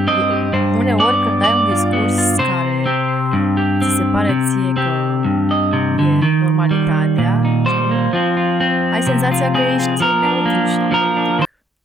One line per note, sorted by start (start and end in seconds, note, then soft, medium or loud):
0.00 0.52 G2 medium
0.00 0.30 G4 soft
0.00 0.52 C5 medium
0.08 0.48 C4 medium
0.08 0.53 D#5 medium
0.31 1.71 G4 soft
0.53 1.46 G2 medium
0.53 0.99 C5 medium
1.00 1.92 B3 medium
1.00 1.42 D5 medium
1.44 2.40 G2 medium
1.44 2.38 D5 medium
1.71 2.17 F4 soft
1.93 2.34 B3 medium
2.18 2.35 F4 soft
2.39 3.33 C3 medium
2.39 6.22 C5 medium
2.86 3.80 C4 medium
2.86 3.56 G4 soft
3.33 4.28 G2 medium
3.57 4.76 G4 soft
3.81 4.75 C4 medium
4.29 5.26 C3 medium
4.76 6.16 C4 medium
4.76 6.17 G4 soft
5.25 6.22 G2 medium
5.51 6.17 D#5 soft
5.73 5.98 C3 medium
5.99 6.22 D3 medium
6.22 8.07 D#3 medium
6.71 7.66 G3 medium
7.18 8.07 A#2 medium
7.45 8.08 D#4 soft
7.66 8.08 G3 medium
7.66 9.52 C5 loud
7.91 8.14 A#3 soft
8.13 9.98 F3 medium
8.13 8.59 C4 soft
8.13 8.36 F4 soft
8.37 9.29 F4 soft
8.60 9.53 C4 medium
9.07 9.98 C3 medium
9.31 9.76 F4 soft
9.54 9.94 C4 medium
9.54 9.99 G#4 medium
9.79 9.95 F4 soft
10.00 10.90 F3 medium
10.00 10.93 A#4 medium
10.23 11.15 D4 soft
10.46 11.45 A#3 medium
10.92 11.45 F3 medium
10.92 11.39 A#4 medium
11.16 11.45 D4 soft
11.39 11.45 D#3 medium
11.39 11.45 C5 medium